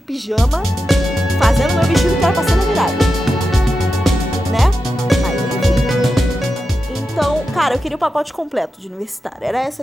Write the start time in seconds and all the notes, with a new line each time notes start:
0.38 F#1 E3 A3 C#4 F#4 A4, kick, closed hi-hat
0.51 closed hi-hat
0.64 F#2, closed hi-hat
0.77 F#2, closed hi-hat
0.89 F#1 C#5, kick, snare, closed hi-hat
1.04 closed hi-hat
1.17 F#2, closed hi-hat
1.30 F#2, closed hi-hat
1.42 F#1 C#5, kick, closed hi-hat
1.56 closed hi-hat, high tom
1.69 F#2, closed hi-hat
1.82 F#2, snare, closed hi-hat, high tom
1.95 F#1 B4, kick, snare, closed hi-hat
2.09 closed hi-hat
2.22 F#2, closed hi-hat
2.35 F#2, closed hi-hat
2.47 F#1 A4, kick, closed hi-hat
2.61 closed hi-hat
2.75 F#2, closed hi-hat
2.88 F#2, closed hi-hat
3.00 F#1 A4, kick, snare, closed hi-hat
3.14 closed hi-hat
3.27 F#2, closed hi-hat, high tom
3.41 F#2, closed hi-hat
3.52 F#1 F#4, kick, closed hi-hat
3.67 closed hi-hat, high tom
3.80 F#2, closed hi-hat
3.93 F#2, closed hi-hat
4.06 F#1, kick, snare, closed hi-hat
4.20 closed hi-hat
4.33 F#2, closed hi-hat
4.45 F#2, closed hi-hat
4.59 B1 D3 F#3 B3 B4, kick, closed hi-hat
4.72 closed hi-hat
4.85 B2, closed hi-hat
4.98 B2, closed hi-hat
5.10 B1 C#5, kick, snare, closed hi-hat
5.24 closed hi-hat
5.38 B2, closed hi-hat
5.51 B2, closed hi-hat
5.62 B1 C#5, kick, closed hi-hat
5.77 closed hi-hat, high tom
5.89 B2 B4, closed hi-hat
6.04 B2, snare, closed hi-hat, high tom
6.17 B1, kick, snare, closed hi-hat
6.30 closed hi-hat
6.42 B2 C#5, closed hi-hat
6.56 B2, closed hi-hat
6.69 A1 C#3 E3 A3 E4 A4, kick, closed hi-hat
6.83 closed hi-hat
6.95 A2, closed hi-hat
7.09 A2, closed hi-hat
7.22 A1, kick, snare, closed hi-hat
7.36 closed hi-hat
7.48 A2, closed hi-hat, high tom
7.62 A2, closed hi-hat
7.75 A1, kick, closed hi-hat
7.88 closed hi-hat, high tom
8.01 A2, closed hi-hat
8.14 A2, closed hi-hat, high tom
8.27 A1, kick, snare, closed hi-hat
8.41 closed hi-hat
8.54 A2, closed hi-hat
8.67 A2, closed hi-hat